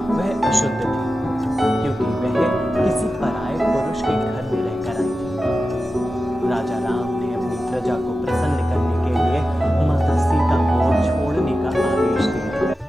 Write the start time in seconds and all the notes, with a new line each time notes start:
Already playing: G#1 G#3 B3 E4 E5 B5
0.09 G#3 B3 E4
0.43 A1 C5 A5
0.84 E3 C4 E4
1.24 E3 C4 E4
1.58 A1 A4 F#5
2.00 F#3 B3 D#4
2.35 F#3 B3 E4 C#5
2.39 D#4
2.75 G#1 F#4 D#5
3.20 G#3 B3 E4
3.60 G#3 B3 E4 G#4 E5
4.04 A1 A4 F#5
4.52 F#3 C#4 F#4
4.99 F#3 C#4 F#4
5.38 D#5 E5
5.43 B1 F#4
5.94 F#3 B3 F#4
6.42 F#3 B3 F#4
6.88 F#3 B3 F#4
7.36 F#3 B3 F#4
7.84 F#3 B3 F#4
8.27 E1 E2 B4
8.74 E3 B3 G#4
9.16 E3 B3 G#4 F#5
9.60 E1 E2 E5
10.01 F#5
10.08 E3 B3 G#4
10.17 G#5
10.30 A5
10.39 B5
10.49 E3 B3 A5
10.53 G#4
10.59 G#5
10.69 F#5
10.80 E5
10.88 G#1 D#5
10.94 G#2
11.37 F#3 C4 G#4
11.75 F#3 C4 C#5
11.79 G#4
11.96 A4
12.16 G#1 G#2 C5
12.53 C#5
12.61 F#3 C4 G#4
12.69 D#5